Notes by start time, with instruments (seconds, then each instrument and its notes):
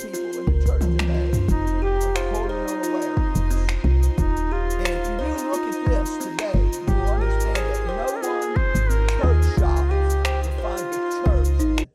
Already playing: synth texture C4 C5, kalimba C5
0.14 kalimba F4, cabasa
0.33 cabasa
0.47 fm bass C#2, kalimba A#4, kick
0.66 kick, cabasa
0.81 kalimba F4, high tom, cabasa
0.99 kalimba C4, finger snap, high tom, cabasa
1.14 kalimba F4
1.33 mid tom, cabasa
1.48 fm bass F1, synth texture D#4 C5, duduk D#4, kalimba F4, kick, cabasa
1.67 cabasa
1.82 kalimba G4, duduk G4
2.01 cabasa
2.16 duduk F4, kalimba C5, finger snap, cabasa
2.35 cabasa
2.49 fm bass D#1, duduk D#4, kalimba C5
2.68 cabasa
2.83 kalimba F4, cabasa
3.02 cabasa
3.17 kalimba C4, kick
3.35 fm bass F1, cabasa
3.50 kalimba C4, cabasa
3.69 finger snap, cabasa
3.84 fm bass C2, kalimba F4
4.03 cabasa
4.18 fm bass D#1, duduk D#4, kalimba F4, kick, cabasa
4.37 cabasa
4.51 duduk F4, kalimba G4
4.70 cabasa
4.85 kalimba C5, finger snap, cabasa
5.04 cabasa
5.19 fm bass C#2, duduk D#4, kalimba C5
5.38 cabasa
5.53 kalimba F4, cabasa
5.72 cabasa
5.86 kalimba C4, kick
6.06 cabasa
6.20 kalimba C4, cabasa
6.39 finger snap, cabasa
6.54 fm bass G1, kalimba F4
6.73 cabasa
6.88 fm bass G#1, kalimba F4, duduk G4, kick, cabasa
7.07 cabasa
7.21 kalimba G4, duduk A#4
7.40 cabasa
7.55 duduk G#4, kalimba C5, finger snap, cabasa
7.74 cabasa
7.89 fm bass D#1, duduk G4, kalimba C5
8.08 cabasa
8.16 duduk A#4
8.22 kalimba F4, duduk G#4, cabasa
8.42 cabasa
8.56 kalimba C4, duduk C5, kick
8.75 fm bass G#1, cabasa
8.90 kalimba C4, duduk A#4, cabasa
9.09 finger snap, cabasa
9.23 fm bass D#2, kalimba F4, duduk G#4
9.43 cabasa
9.57 fm bass C#2, duduk F4, kalimba F4, kick, cabasa
9.76 cabasa
9.91 kalimba G4, duduk G4
10.10 cabasa
10.25 duduk G4, kalimba C5, finger snap, cabasa
10.44 cabasa
10.58 fm bass G#1, duduk F4, kalimba C5
10.78 cabasa
10.92 kalimba F4, cabasa
11.11 cabasa
11.26 fm bass C#2, kalimba F4, kick
11.45 cabasa
11.59 fm bass G#1, kalimba D#4, cabasa
11.78 kalimba F4, finger snap, cabasa